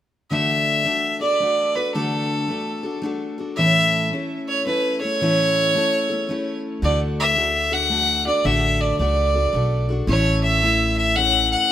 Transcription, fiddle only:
0.31 1.16 E5 medium
1.21 1.77 D5 medium
1.76 1.94 B4 medium
1.95 2.99 A4 medium
3.56 4.07 E5 medium
4.48 4.66 C#5 medium
4.67 4.99 B4 medium
5.01 6.60 C#5 loud
6.85 7.00 D5 medium
7.20 7.75 E5 medium
7.73 8.26 F#5 medium
8.27 8.47 D5 medium
8.46 8.82 E5 medium
8.81 8.98 D5 medium
8.99 9.85 D5 medium
10.09 10.41 C#5 medium
10.43 10.94 E5 medium
10.97 11.18 E5 medium
11.16 11.51 F#5 medium
11.52 11.72 F#5 loud

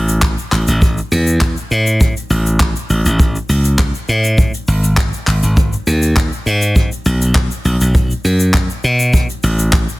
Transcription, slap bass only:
0.00 0.35 A1 loud
0.52 0.63 A1 medium
0.68 0.99 A1 medium
1.12 1.54 E2 loud
1.71 2.14 A2 medium
2.30 2.73 A1 loud
2.90 3.01 A1 medium
3.05 3.37 A1 medium
3.49 3.92 C#2 loud
4.09 4.51 A2 medium
4.68 5.11 G#1 loud
5.27 5.39 G#1 medium
5.43 5.74 G#1 medium
5.87 6.30 D#2 loud
6.46 6.89 G#2 medium
7.06 7.48 B1 loud
7.65 7.76 B1 loud
7.81 8.12 B1 medium
8.24 8.67 F#2 loud
8.84 9.27 B2 loud
9.43 9.86 A1 loud

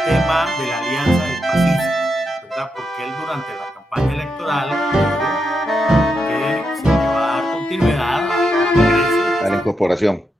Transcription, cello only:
0.00 0.10 F4 medium
0.09 1.07 D4 medium
1.05 1.53 C4 medium
1.54 1.99 C4 medium
3.96 5.90 D4 medium
5.89 6.80 D#4 loud
6.78 6.86 C4 medium
6.85 7.35 C#4 medium
7.33 7.82 E4 loud
7.81 9.71 F4 loud

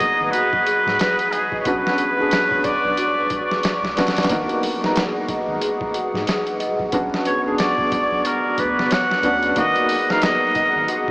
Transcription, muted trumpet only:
0.00 0.33 D#5 loud
0.31 1.33 B4 loud
1.32 1.60 G#4 medium
1.61 1.68 C#5 medium
1.66 2.66 B4 loud
2.65 3.97 D5 loud
7.27 7.42 C#5 medium
7.59 8.28 D5 loud
8.26 8.61 A#4 medium
8.59 8.94 B4 loud
8.93 9.58 F#5 loud
9.58 10.12 D#5 loud
10.10 10.25 F5 loud
10.23 10.89 D#5 loud
10.91 11.11 D#5 medium

